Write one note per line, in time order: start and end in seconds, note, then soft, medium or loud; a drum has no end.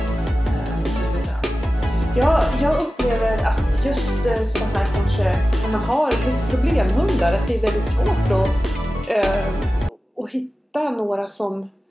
0.00 0.19 C#5 medium
0.00 0.19 E5 loud
0.07 0.16 A1 loud
0.07 0.15 C#4 loud
0.07 0.15 G#4 medium
0.07 0.15 A4 loud
0.07 0.15 E5 medium
0.07 0.15 B5 loud
0.07 closed hi-hat medium
0.18 0.35 A1 loud
0.18 0.35 C#4 medium
0.18 0.35 G#4 medium
0.18 0.35 A4 medium
0.18 0.35 E5 medium
0.18 0.35 F#5 loud
0.27 0.48 A4 medium
0.27 0.48 F#5 loud
0.27 kick loud
0.27 closed hi-hat medium
0.37 0.64 A1 loud
0.37 0.64 C#4 medium
0.37 0.64 G#4 medium
0.37 0.64 A4 medium
0.37 0.64 E5 medium
0.37 0.64 F#5 medium
0.46 kick loud
0.46 closed hi-hat medium
0.66 0.83 A1 loud
0.66 0.83 C#4 medium
0.66 0.83 G#4 medium
0.66 0.83 A4 medium
0.66 0.83 E5 medium
0.66 0.83 G#5 loud
0.66 closed hi-hat medium
0.66 ride soft
0.85 1.13 A1 loud
0.85 1.13 C#4 medium
0.85 1.13 G#4 medium
0.85 1.13 A4 medium
0.85 1.13 E5 medium
0.85 1.13 A5 loud
0.85 snare medium
0.85 closed hi-hat medium
0.96 1.17 A4 medium
0.96 1.16 C#5 medium
1.05 closed hi-hat medium
1.15 1.21 A1 loud
1.15 1.23 C#4 loud
1.15 1.23 G#4 medium
1.15 1.23 A4 medium
1.15 1.23 E5 medium
1.15 1.23 B5 loud
1.24 kick medium
1.24 open hi-hat loud
1.43 1.61 A1 loud
1.43 1.61 C#4 loud
1.43 1.61 G#4 medium
1.43 1.61 A4 medium
1.43 1.61 E5 medium
1.43 1.61 G#5 loud
1.43 snare loud
1.43 closed hi-hat medium
1.43 ride soft
1.63 1.72 A1 loud
1.63 1.71 C#4 loud
1.63 1.71 E5 loud
1.63 1.78 E5 medium
1.63 1.78 G#5 medium
1.63 1.71 B5 loud
1.63 kick loud
1.63 closed hi-hat medium
1.73 1.91 A1 loud
1.73 1.91 C#4 medium
1.73 1.91 G#4 medium
1.73 1.91 A4 medium
1.73 1.91 E5 medium
1.73 1.91 F#5 loud
1.83 2.11 G#5 medium
1.83 2.11 B5 loud
1.83 kick loud
1.83 closed hi-hat medium
1.93 2.20 A1 medium
1.93 2.20 C#4 medium
1.93 2.20 G#4 medium
1.93 2.19 A4 medium
1.93 2.20 E5 medium
1.93 2.20 F#5 medium
2.02 kick medium
2.02 closed hi-hat medium
2.22 2.39 E1 loud
2.22 2.39 D4 medium
2.22 2.39 A4 medium
2.22 2.39 B4 medium
2.22 2.43 C#5 medium
2.22 2.39 E5 medium
2.22 2.43 E5 loud
2.22 2.39 A5 loud
2.22 kick loud
2.22 closed hi-hat medium
2.22 ride soft
2.41 2.69 E1 loud
2.41 2.69 D4 medium
2.41 2.69 A4 medium
2.41 2.69 B4 medium
2.41 2.69 E5 medium
2.41 2.69 B5 loud
2.41 snare medium
2.41 closed hi-hat medium
2.52 2.72 E5 medium
2.52 2.72 G#5 medium
2.61 closed hi-hat medium
2.71 2.77 E1 loud
2.71 2.79 D4 loud
2.71 2.79 A4 medium
2.71 2.79 B4 medium
2.71 2.79 E5 medium
2.71 2.79 C#6 loud
2.80 open hi-hat loud
2.99 3.17 E1 loud
2.99 3.17 D4 medium
2.99 3.17 A4 medium
2.99 3.17 B4 medium
2.99 3.17 E5 medium
2.99 3.17 A5 loud
2.99 snare loud
2.99 closed hi-hat medium
2.99 ride soft
3.10 3.31 A4 medium
3.10 3.31 C#5 loud
3.19 3.27 E1 loud
3.19 3.27 D4 loud
3.19 3.27 A4 medium
3.19 3.27 B4 medium
3.19 3.27 E5 medium
3.19 3.27 C#6 loud
3.19 closed hi-hat medium
3.29 3.47 E1 loud
3.29 3.46 D4 loud
3.29 3.46 A4 medium
3.29 3.46 B4 medium
3.29 3.47 E5 medium
3.29 3.46 G#5 loud
3.29 3.47 G#5 loud
3.38 3.60 B4 medium
3.38 3.59 D5 loud
3.38 kick loud
3.38 closed hi-hat medium
3.49 3.76 E1 loud
3.49 3.75 D4 medium
3.49 3.75 A4 medium
3.49 3.75 B4 medium
3.49 3.75 E5 medium
3.49 3.75 G#5 medium
3.58 kick loud
3.58 closed hi-hat medium
3.77 3.95 G1 loud
3.77 3.95 D4 medium
3.77 3.95 G4 medium
3.77 3.95 B4 medium
3.77 3.95 F#5 medium
3.77 3.95 A5 loud
3.77 closed hi-hat medium
3.77 ride medium
3.97 4.25 G1 loud
3.97 4.25 D4 medium
3.97 4.25 G4 medium
3.97 4.25 B4 medium
3.97 4.25 F#5 medium
3.97 4.24 B5 loud
3.97 4.25 B5 medium
3.97 snare medium
3.97 closed hi-hat medium
4.08 4.28 G4 medium
4.08 4.28 B4 medium
4.16 closed hi-hat medium
4.27 4.33 G1 loud
4.27 4.35 D4 loud
4.27 4.35 G4 medium
4.27 4.35 B4 medium
4.27 4.35 F#5 medium
4.27 4.35 A5 loud
4.36 kick medium
4.36 open hi-hat medium
4.55 4.73 G1 loud
4.55 4.73 D4 medium
4.55 4.73 G4 medium
4.55 4.73 B4 medium
4.55 4.73 F#5 medium
4.55 4.73 A5 loud
4.55 snare loud
4.55 closed hi-hat medium
4.55 ride soft
4.75 4.83 G1 medium
4.75 4.89 F#4 medium
4.75 4.89 A4 medium
4.75 4.83 A5 loud
4.75 kick loud
4.75 closed hi-hat medium
4.85 5.03 G1 loud
4.85 5.02 D4 medium
4.85 5.02 G4 medium
4.85 5.02 B4 medium
4.85 5.02 F#5 medium
4.85 5.02 A5 loud
4.85 snare soft
4.94 5.23 F#4 medium
4.94 5.23 A4 loud
4.94 kick loud
4.94 closed hi-hat medium
5.05 5.31 G2 loud
5.05 5.31 D4 medium
5.05 5.31 G4 medium
5.05 5.31 B4 medium
5.05 5.31 F#5 medium
5.05 5.31 A5 medium
5.14 kick medium
5.14 closed hi-hat medium
5.33 5.51 A1 loud
5.33 5.51 C#4 medium
5.33 5.51 G#4 medium
5.33 5.51 A4 medium
5.33 5.51 E5 medium
5.33 5.54 E5 medium
5.33 5.51 G#5 medium
5.33 5.51 G#5 loud
5.33 5.54 G#5 loud
5.33 kick loud
5.33 closed hi-hat medium
5.33 ride medium
5.53 5.81 A1 loud
5.53 5.80 C#4 medium
5.53 5.80 G#4 medium
5.53 5.80 A4 medium
5.53 5.80 E5 medium
5.53 5.80 A5 loud
5.53 snare medium
5.53 closed hi-hat medium
5.63 5.84 G#5 medium
5.63 5.84 B5 loud
5.72 closed hi-hat medium
5.83 5.88 A1 loud
5.83 5.90 C#4 medium
5.83 5.90 G#4 medium
5.83 5.90 A4 medium
5.83 5.90 E5 medium
5.83 5.90 B5 loud
5.92 open hi-hat medium
6.11 6.29 A1 loud
6.11 6.29 C#4 medium
6.11 6.29 G#4 medium
6.11 6.29 A4 medium
6.11 6.29 E5 medium
6.11 6.29 G#5 loud
6.11 snare loud
6.11 closed hi-hat medium
6.11 ride soft
6.22 6.42 C#5 medium
6.22 6.42 E5 loud
6.31 6.39 A1 loud
6.31 6.39 C#4 loud
6.31 6.39 G#4 medium
6.31 6.39 A4 medium
6.31 6.39 E5 medium
6.31 6.39 B5 loud
6.31 closed hi-hat medium
6.41 6.59 A1 loud
6.41 6.58 C#4 medium
6.41 6.58 G#4 medium
6.41 6.58 A4 medium
6.41 6.58 E5 medium
6.41 6.58 F#5 loud
6.50 6.71 A4 medium
6.50 6.71 F#5 loud
6.50 kick loud
6.50 closed hi-hat medium
6.61 6.87 A1 loud
6.61 6.87 C#4 medium
6.61 6.87 G#4 medium
6.61 6.87 A4 medium
6.61 6.87 E5 medium
6.61 6.87 F#5 medium
6.70 kick loud
6.70 closed hi-hat medium
6.89 7.07 A1 loud
6.89 7.06 C#4 medium
6.89 7.06 G#4 medium
6.89 7.06 A4 medium
6.89 7.06 E5 medium
6.89 7.06 G#5 loud
6.89 closed hi-hat medium
6.89 ride medium
7.09 7.37 A1 loud
7.09 7.36 C#4 medium
7.09 7.36 G#4 medium
7.09 7.36 A4 medium
7.09 7.36 E5 medium
7.09 7.36 A5 medium
7.09 7.36 A5 loud
7.09 snare medium
7.09 closed hi-hat medium
7.19 7.40 A4 medium
7.19 7.40 C#5 loud
7.28 closed hi-hat medium
7.39 7.44 A1 loud
7.39 7.46 C#4 loud
7.39 7.46 G#4 medium
7.39 7.46 A4 medium
7.39 7.46 E5 medium
7.39 7.46 B5 loud
7.48 kick medium
7.48 open hi-hat loud
7.67 7.85 A1 loud
7.67 7.85 C#4 medium
7.67 7.85 G#4 medium
7.67 7.85 A4 medium
7.67 7.85 E5 medium
7.67 7.85 G#5 loud
7.67 snare loud
7.67 closed hi-hat medium
7.67 ride soft
7.87 7.95 A1 loud
7.87 7.95 C#4 loud
7.87 7.95 G#4 medium
7.87 7.95 A4 medium
7.87 8.01 E5 medium
7.87 7.95 E5 medium
7.87 8.01 G#5 medium
7.87 7.95 B5 loud
7.87 kick loud
7.87 closed hi-hat medium
7.97 8.15 A1 loud
7.97 8.14 C#4 medium
7.97 8.14 G#4 medium
7.97 8.14 A4 medium
7.97 8.14 E5 medium
7.97 8.14 F#5 loud
8.06 8.35 G#5 medium
8.06 8.35 B5 loud
8.06 kick loud
8.06 closed hi-hat medium
8.17 8.43 A2 loud
8.17 8.43 C#4 medium
8.17 8.43 G#4 medium
8.17 8.43 A4 medium
8.17 8.43 E5 medium
8.17 8.43 F#5 medium
8.26 kick medium
8.26 closed hi-hat medium
8.45 8.63 E1 loud
8.45 8.62 D4 medium
8.45 8.62 A4 medium
8.45 8.62 B4 medium
8.45 8.66 D5 medium
8.45 8.62 E5 medium
8.45 8.62 A5 medium
8.45 8.62 A5 loud
8.45 8.66 B5 loud
8.45 kick loud
8.45 closed hi-hat medium
8.45 ride soft
8.64 8.92 E1 loud
8.64 8.92 D4 medium
8.64 8.92 A4 medium
8.64 8.92 B4 medium
8.64 8.92 E5 medium
8.64 8.92 B5 loud
8.64 snare medium
8.64 closed hi-hat medium
8.75 8.96 B5 medium
8.75 8.96 D6 loud
8.84 closed hi-hat medium
8.94 9.00 E1 loud
8.94 9.02 D4 loud
8.94 9.02 A4 medium
8.94 9.02 B4 medium
8.94 9.02 E5 medium
8.94 9.02 C#6 loud
9.04 open hi-hat loud
9.23 9.41 E1 loud
9.23 9.41 D4 medium
9.23 9.41 A4 medium
9.23 9.41 B4 medium
9.23 9.41 E5 medium
9.23 9.41 A5 loud
9.23 snare loud
9.23 closed hi-hat medium
9.23 ride soft
9.34 9.54 E5 medium
9.34 9.54 G#5 loud
9.42 9.51 E1 medium
9.42 9.51 D4 loud
9.42 9.51 A4 medium
9.42 9.51 B4 medium
9.42 9.51 E5 medium
9.42 9.50 C#6 loud
9.42 9.51 C#6 loud
9.42 closed hi-hat medium
9.53 9.70 E1 loud
9.53 9.70 D4 loud
9.53 9.70 A4 medium
9.53 9.70 B4 medium
9.53 9.70 E5 medium
9.53 9.70 G#5 loud
9.62 9.83 F#5 medium
9.62 9.83 A5 loud
9.62 kick loud
9.62 closed hi-hat medium
9.72 9.89 E1 loud
9.72 9.89 D4 medium
9.72 9.89 A4 medium
9.72 9.89 B4 medium
9.72 9.89 E5 medium
9.72 9.89 G#5 medium
9.82 kick loud
9.82 closed hi-hat medium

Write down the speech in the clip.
Eh, så skulle jag säga. Ja, jag upplever att just eh, sådana här kanske när man har lite problemhundar att det är väldigt svårt att, eh, att hitta några som